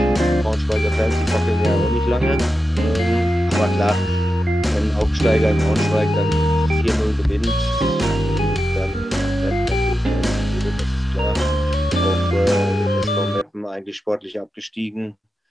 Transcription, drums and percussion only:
0.15 snare, hi-hat pedal, ride
0.53 ride
0.71 ride
0.90 snare
1.09 snare
1.27 snare, hi-hat pedal, ride
1.64 ride
2.39 snare, hi-hat pedal, ride
2.76 ride
2.95 ride
3.51 snare, hi-hat pedal, ride
3.88 snare, ride
4.63 snare, hi-hat pedal, ride
5.01 kick, ride
5.20 ride
5.58 snare
5.76 snare, hi-hat pedal, ride
6.32 ride
6.88 snare, hi-hat pedal, ride
7.25 kick
7.43 ride
7.99 snare, hi-hat pedal, ride
8.37 ride
8.56 ride
9.11 snare, hi-hat pedal, ride
9.67 ride
10.23 snare, hi-hat pedal, ride
10.60 ride
10.79 ride
11.35 snare, hi-hat pedal, ride
11.72 ride
11.91 ride
12.47 snare, hi-hat pedal, ride
13.02 ride

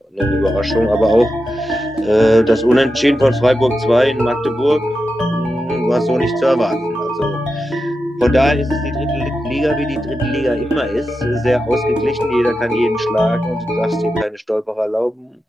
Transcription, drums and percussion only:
0.22 kendang low
0.35 kendang slap
0.48 kendang high
0.59 kendang slap
0.72 kendang high
0.84 kendang slap
1.23 kendang low
1.35 kendang slap
1.48 kendang low
1.73 kendang low
1.85 kendang slap
1.98 kendang high
2.09 kendang slap
2.21 kendang low
2.35 kendang slap
2.59 kendang slap
2.71 kendang high
2.85 kendang slap
3.22 kendang low
3.34 kendang slap
3.47 kendang low
3.72 kendang low
3.83 kendang slap
4.08 kendang slap
4.20 kendang low
4.33 kendang slap
4.45 kendang high
4.59 kendang slap
4.70 kendang high
4.83 kendang slap
5.20 kendang low
5.32 kendang slap
5.46 kendang low
5.71 kendang low
5.84 kendang slap
5.97 kendang high
6.10 kendang slap
6.23 kendang low
6.36 kendang slap
6.60 kendang slap
6.73 kendang high
6.85 kendang slap
7.09 kendang slap
7.22 kendang low
7.34 kendang slap
7.46 kendang low
8.21 kendang low
8.34 kendang slap
8.45 kendang high
8.59 kendang slap
8.71 kendang high
8.83 kendang slap
9.20 kendang low
9.33 kendang slap
9.46 kendang low
9.71 kendang low
9.85 kendang slap
9.96 kendang high
10.08 kendang slap
10.21 kendang low
10.34 kendang slap
10.59 kendang slap
10.71 kendang high
10.84 kendang slap
11.23 kendang low
11.34 kendang slap
11.47 kendang low
11.72 kendang low
11.86 kendang slap
11.96 kendang high
12.09 kendang slap
12.21 kendang low
12.34 kendang slap
12.47 kendang high
12.59 kendang slap
12.72 kendang high
12.84 kendang slap
13.20 kendang low
13.32 kendang slap
13.44 kendang low
13.69 kendang low
13.80 kendang slap
13.92 kendang high
14.05 kendang slap
14.16 kendang high, kendang low

